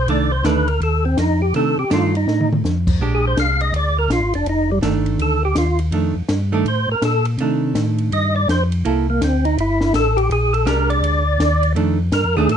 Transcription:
0.07 0.43 C2 medium
0.07 0.29 D#3 medium
0.07 0.30 A3 medium
0.07 0.30 D4 medium
0.07 0.32 D5 medium
0.07 ride medium
0.32 0.45 C5 medium
0.44 0.80 D2 medium
0.44 0.65 D#3 medium
0.44 0.66 A3 medium
0.44 0.66 D4 medium
0.44 0.68 B4 medium
0.44 snare medium
0.44 hi-hat pedal soft
0.44 ride medium
0.68 0.81 A#4 medium
0.68 ride soft
0.81 1.16 D#2 medium
0.81 1.05 A4 medium
0.81 ride medium
1.05 1.18 C4 medium
1.17 1.53 F2 medium
1.17 1.41 D#4 medium
1.17 snare medium
1.17 hi-hat pedal soft
1.17 ride medium
1.42 1.54 G4 medium
1.54 1.76 C3 medium
1.54 1.75 D#3 medium
1.54 1.76 A3 medium
1.54 1.76 D4 medium
1.54 1.78 A4 medium
1.54 ride medium
1.78 1.84 C3 soft
1.78 1.91 G4 medium
1.90 2.26 G2 medium
1.90 2.11 D#3 medium
1.90 2.12 A3 medium
1.90 2.12 D4 medium
1.90 2.15 F4 medium
1.90 snare medium
1.90 hi-hat pedal soft
1.90 ride medium
2.15 2.49 D#4 medium
2.15 ride soft
2.27 2.63 A2 medium
2.27 snare soft
2.40 mid tom medium
2.53 mid tom medium
2.64 2.99 F2 medium
2.64 snare soft
2.64 hi-hat pedal medium
2.87 kick medium
2.87 crash medium
3.00 3.36 A#1 medium
3.00 4.02 G#3 medium
3.00 4.03 D4 medium
3.00 4.03 G4 medium
3.15 3.25 G#4 medium
3.27 3.38 C5 medium
3.37 3.72 C2 medium
3.37 3.61 F5 loud
3.37 snare medium
3.37 hi-hat pedal soft
3.37 ride medium
3.61 3.74 D#5 medium
3.61 ride soft
3.73 4.08 D2 medium
3.73 3.97 D5 medium
3.73 ride medium
3.99 4.11 A#4 medium
4.08 4.21 A#1 medium
4.08 4.34 F4 medium
4.08 snare medium
4.08 hi-hat pedal medium
4.08 ride medium
4.21 4.34 G#1 soft
4.34 4.44 F1 medium
4.34 4.47 D4 medium
4.34 ride soft
4.45 4.81 F1 medium
4.45 ride soft
4.49 4.71 D#4 medium
4.71 4.79 G3 medium
4.81 5.18 G1 medium
4.81 5.38 D#3 medium
4.81 5.38 A3 medium
4.81 5.38 D4 medium
4.81 snare medium
4.81 hi-hat pedal medium
4.81 ride medium
5.06 ride soft
5.18 5.54 D2 medium
5.18 5.43 A4 medium
5.18 ride medium
5.45 5.57 G4 medium
5.55 5.91 D#2 medium
5.55 5.80 F4 medium
5.55 snare medium
5.55 hi-hat pedal medium
5.55 ride medium
5.79 ride soft
5.92 6.14 F2 medium
5.92 6.13 D#3 soft
5.92 6.14 A3 medium
5.92 6.14 D4 soft
5.92 ride medium
6.15 6.22 F2 soft
6.28 6.64 G2 medium
6.28 snare medium
6.28 hi-hat pedal medium
6.28 ride medium
6.52 6.64 D#3 medium
6.52 6.65 A3 medium
6.52 6.65 D4 medium
6.65 6.87 A2 medium
6.65 6.89 C5 medium
6.65 ride medium
6.88 6.95 A2 soft
6.88 7.03 A#4 medium
7.02 7.37 A#2 medium
7.02 7.26 A4 medium
7.02 snare medium
7.02 hi-hat pedal soft
7.02 ride medium
7.25 ride soft
7.38 7.74 C3 medium
7.38 8.41 D#3 medium
7.38 8.41 A3 medium
7.38 8.42 D4 medium
7.38 ride medium
7.75 8.11 A2 medium
7.75 snare medium
7.75 hi-hat pedal medium
7.75 ride medium
7.98 ride soft
8.12 8.47 G2 medium
8.12 8.35 D#5 medium
8.12 ride medium
8.36 8.48 D5 medium
8.49 8.84 F2 medium
8.49 8.64 C5 medium
8.49 snare medium
8.49 hi-hat pedal soft
8.49 ride medium
8.72 ride medium
8.85 9.21 C2 medium
8.85 9.06 A#3 medium
8.85 9.06 E4 medium
8.85 9.06 A4 medium
8.85 ride medium
9.10 9.22 A#3 medium
9.21 9.57 D2 medium
9.21 9.45 C4 medium
9.21 snare medium
9.21 hi-hat pedal medium
9.21 ride medium
9.45 9.58 D#4 medium
9.45 ride soft
9.58 9.93 G1 medium
9.58 9.93 E4 medium
9.58 ride medium
9.81 snare medium
9.94 10.29 A1 medium
9.94 10.17 A4 loud
9.94 snare medium
9.94 hi-hat pedal soft
9.94 ride medium
10.17 10.30 G4 medium
10.17 ride soft
10.30 10.66 A#1 medium
10.30 10.54 G#4 medium
10.30 ride medium
10.53 10.66 A4 medium
10.53 ride soft
10.65 11.02 C2 medium
10.65 11.22 G#3 medium
10.65 11.22 D4 medium
10.65 11.22 G4 medium
10.65 10.90 A#4 medium
10.65 snare medium
10.65 hi-hat pedal medium
10.65 ride medium
10.90 11.73 D5 loud
10.90 ride soft
11.02 11.38 D2 medium
11.02 ride medium
11.39 11.75 D#2 medium
11.39 snare medium
11.39 hi-hat pedal medium
11.39 ride medium
11.63 ride soft
11.75 12.11 F2 medium
11.75 11.97 D#3 medium
11.75 11.97 A3 medium
11.75 11.98 D4 medium
11.75 ride medium
12.12 12.24 G2 medium
12.12 12.36 A#4 medium
12.12 snare medium
12.12 hi-hat pedal medium
12.12 ride medium
12.24 12.37 F2 medium
12.36 12.48 D#2 medium
12.36 12.49 D#3 medium
12.36 12.49 A3 medium
12.36 12.49 D4 medium
12.36 12.50 G#4 medium
12.49 12.57 A2 medium
12.49 12.57 A4 loud
12.49 ride medium

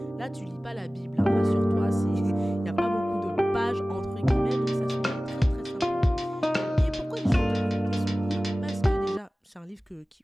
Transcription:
0.00 1.17 C3 medium
0.00 1.19 A#3 medium
0.00 1.21 D4 medium
0.00 1.22 D#4 medium
0.00 1.24 G4 medium
1.18 4.21 G2 medium
1.18 1.31 A3 soft
1.25 4.25 A#3 medium
1.25 4.25 D4 medium
1.25 4.26 F4 medium
1.25 2.20 G4 medium
1.32 4.28 A4 medium
2.78 3.34 F4 medium
3.39 4.25 G4 medium
4.23 7.25 C3 medium
4.23 7.27 A#3 medium
4.28 5.24 G4 medium
4.28 7.29 D5 medium
4.28 kick loud
4.28 closed hi-hat medium
4.33 7.30 D#4 medium
4.33 7.32 G4 medium
4.51 closed hi-hat soft
4.67 closed hi-hat medium
4.90 closed hi-hat soft
5.04 cross-stick medium
5.04 closed hi-hat medium
5.28 closed hi-hat soft
5.42 kick loud
5.42 closed hi-hat medium
5.65 closed hi-hat soft
5.81 6.38 F4 medium
5.81 closed hi-hat medium
6.03 kick medium
6.03 closed hi-hat soft
6.18 closed hi-hat medium
6.43 7.34 D#4 medium
6.43 closed hi-hat soft
6.55 cross-stick medium
6.55 closed hi-hat medium
6.78 kick medium
6.78 closed hi-hat soft
6.94 closed hi-hat medium
7.17 closed hi-hat soft
7.25 9.18 G2 medium
7.25 9.18 A#3 medium
7.32 9.18 D4 medium
7.32 8.28 F4 medium
7.32 9.18 F4 medium
7.32 kick loud
7.32 closed hi-hat medium
7.39 9.18 A4 medium
7.55 closed hi-hat soft
7.71 closed hi-hat medium
7.93 closed hi-hat soft
8.08 closed hi-hat medium
8.31 closed hi-hat soft
8.45 closed hi-hat medium
8.69 closed hi-hat soft
8.84 9.18 G4 medium
8.84 kick medium
8.84 closed hi-hat medium
9.07 closed hi-hat soft

